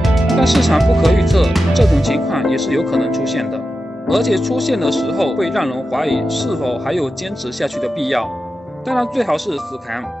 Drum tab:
HH |xxx-x-x-x-xxx-o-|----------------|----------------|----------------|
CP |----x-------x---|----------------|----------------|----------------|
SD |----o--o----o---|----------------|----------------|----------------|
BD |o-----o-o-o---o-|----------------|----------------|----------------|

HH |----------------|
CP |----------------|
SD |----------------|
BD |----------------|